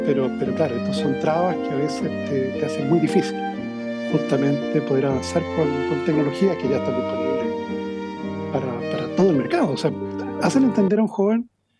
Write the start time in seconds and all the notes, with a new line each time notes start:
Already playing: F2 A3 C4 F4 A4 C5
0.22 F5
0.45 G2 G3 D#5
0.96 A#3 D#4 A#4
1.01 G5
1.24 A#3 G5
1.49 A#3 C4 D#4 A#4 F5
2.01 G2 A#3 D#5
2.28 D5
2.54 A#3 D#4 A#4 D#5
2.80 A3 F5
3.06 G3 A#3 D#4 A#4 G5
3.57 A#2 A#3 D5
4.10 D4 F4 A#4
4.61 D4 F4 A#4
5.11 F2 C4 A4
5.62 C4 F4 A4
6.14 C4 F4 A4
6.64 G2 D#4 A#4
7.17 A#3 D#4 A#4
7.43 A#3
7.68 G3 A#3 D#4 A#4
8.22 G2 D#3
8.79 A#3 D#4 A#4 D#5
9.09 D5
9.33 A#3 D#4 A#4 C5
9.62 A#4
9.87 G2 G3 D4 A#4
10.01 G4
10.14 D4
10.28 A#3
10.40 D3
10.53 G4
10.66 D4
10.80 A#3